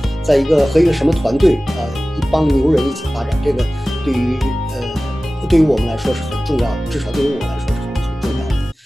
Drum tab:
HH |xxxxxxxx|xxxxxxxx|xxxxxxxx|xxxxxxxo|
SD |--o---o-|--o---o-|--o---o-|--o---o-|
BD |o---oo--|oo--oo--|o---oo--|o---oo-o|